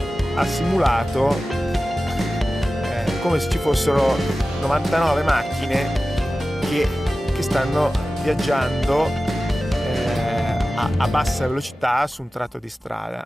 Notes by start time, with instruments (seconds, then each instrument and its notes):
Already playing: twelve-string acoustic guitar F3 G#3 C#4 F4, clean electric guitar G#3 F4
0.00 lead electric guitar G#4
0.18 picked electric bass F1, twelve-string acoustic guitar G#3 C#4 F4, kick, closed hi-hat
0.40 picked electric bass A#1, twelve-string acoustic guitar F3 G#3 C#4 F4, lead electric guitar G#4, snare, closed hi-hat
0.63 picked electric bass G1, clean electric guitar G#3, open hi-hat
0.84 picked electric bass F1, twelve-string acoustic guitar F3 A3 C4 F4, kick, closed hi-hat
1.08 clean electric guitar A3, closed hi-hat
1.20 picked electric bass A1
1.30 clean electric guitar C4, snare, closed hi-hat
1.51 picked electric bass F1, clean electric guitar F4, lead electric guitar C5, closed hi-hat
1.74 twelve-string acoustic guitar F3 A3 C4 F4, lead electric guitar F5, kick, snare, closed hi-hat
1.96 picked electric bass F1, twelve-string acoustic guitar A3 C4 F4, closed hi-hat
2.09 lead electric guitar F5
2.18 picked electric bass A1, twelve-string acoustic guitar F3 A3 C4 F4, snare, closed hi-hat
2.41 picked electric bass G1, clean electric guitar A3, lead electric guitar D5, kick, open hi-hat
2.62 picked electric bass F1, twelve-string acoustic guitar F3 C4 F4, clean electric guitar A3, lead electric guitar C5, kick, closed hi-hat
2.84 lead electric guitar C5, closed hi-hat
2.97 picked electric bass G1
3.07 clean electric guitar C4, lead electric guitar A#4, snare, closed hi-hat
3.29 picked electric bass F1, clean electric guitar F4, closed hi-hat
3.51 twelve-string acoustic guitar F3 A3 C4 F4, lead electric guitar A4, kick, closed hi-hat
3.73 picked electric bass F1, twelve-string acoustic guitar A3 C4 F4, kick, closed hi-hat
3.94 picked electric bass C2, twelve-string acoustic guitar F3 A3 C4 F4, lead electric guitar A4, snare
4.08 snare
4.17 picked electric bass G1, twelve-string acoustic guitar A3 C4 F4, snare
4.29 snare
4.38 picked electric bass F1, twelve-string acoustic guitar F3 C4 D4 G4, kick, crash, tambourine
4.62 clean electric guitar C4, closed hi-hat, tambourine
4.73 picked electric bass G1
4.84 clean electric guitar D4, snare, closed hi-hat, tambourine
5.06 picked electric bass F1, clean electric guitar G4, lead electric guitar D5, closed hi-hat, tambourine
5.29 twelve-string acoustic guitar F3 C4 D4 G4, lead electric guitar F5, kick, snare, closed hi-hat, tambourine
5.40 clean electric guitar D4
5.50 picked electric bass F1, twelve-string acoustic guitar C4 D4 G4, closed hi-hat, tambourine
5.63 lead electric guitar F5
5.72 picked electric bass A1, twelve-string acoustic guitar F3 C4 D4 G4, snare, closed hi-hat, tambourine
5.95 picked electric bass G1, clean electric guitar C4, lead electric guitar D5, kick, open hi-hat, tambourine
6.17 picked electric bass F1, twelve-string acoustic guitar F3 C4 D4 G4, lead electric guitar C5, kick, closed hi-hat, tambourine
6.39 twelve-string acoustic guitar C4 D4 G4, lead electric guitar A#4, closed hi-hat, tambourine
6.51 picked electric bass G1
6.62 clean electric guitar D4, lead electric guitar A4, snare, closed hi-hat, tambourine
6.84 picked electric bass F1, clean electric guitar G4, lead electric guitar A4, kick, closed hi-hat, tambourine
7.06 twelve-string acoustic guitar F3 C4 D4 G4, lead electric guitar G4, kick, closed hi-hat, tambourine
7.28 picked electric bass F1, twelve-string acoustic guitar C4 D4 G4, kick, closed hi-hat, tambourine
7.50 picked electric bass A#1, twelve-string acoustic guitar F3 C4 D4 G4, lead electric guitar G4, snare, closed hi-hat, tambourine
7.72 picked electric bass G1, clean electric guitar C4, open hi-hat, tambourine
7.93 picked electric bass F1, twelve-string acoustic guitar F3 A3 D4 A4, kick, closed hi-hat, tambourine
8.16 clean electric guitar F3, closed hi-hat, tambourine
8.28 picked electric bass A1
8.39 clean electric guitar A3, snare, closed hi-hat, tambourine
8.61 picked electric bass F1, clean electric guitar D4, lead electric guitar D5, closed hi-hat, tambourine
8.82 twelve-string acoustic guitar F3 A3 D4 A4, lead electric guitar F5, kick, closed hi-hat, tambourine
9.03 picked electric bass F1, clean electric guitar F3, twelve-string acoustic guitar A3 D4 A4, closed hi-hat, tambourine
9.17 lead electric guitar F5
9.26 picked electric bass A1, twelve-string acoustic guitar F3 A3 D4 A4, snare, closed hi-hat, tambourine
9.49 picked electric bass G1, clean electric guitar F3, twelve-string acoustic guitar A3 D4 A4, lead electric guitar D5, kick, open hi-hat, tambourine
9.61 lead electric guitar C5
9.71 picked electric bass F1, twelve-string acoustic guitar F3 A3 D4 A4, lead electric guitar D5, kick, snare, tambourine
9.93 clean electric guitar F3, snare, tambourine
10.05 picked electric bass G1, lead electric guitar C5, snare
10.15 clean electric guitar G3, lead electric guitar F5, high tom, tambourine
10.28 clean electric guitar A3
10.38 picked electric bass F1, clean electric guitar D4, high tom, tambourine
10.49 mid tom
10.60 twelve-string acoustic guitar F3 A3 D4 A4, clean electric guitar G3, kick, mid tom, tambourine
10.72 clean electric guitar A3
10.82 picked electric bass F1, clean electric guitar F3, twelve-string acoustic guitar A3 D4 A4, mid tom, tambourine
10.94 mid tom
11.04 picked electric bass A1, twelve-string acoustic guitar F3 A3 D4 A4, mid tom, tambourine
11.25 picked electric bass F1, twelve-string acoustic guitar F3 A3 C4 F4 A4, kick, crash, tambourine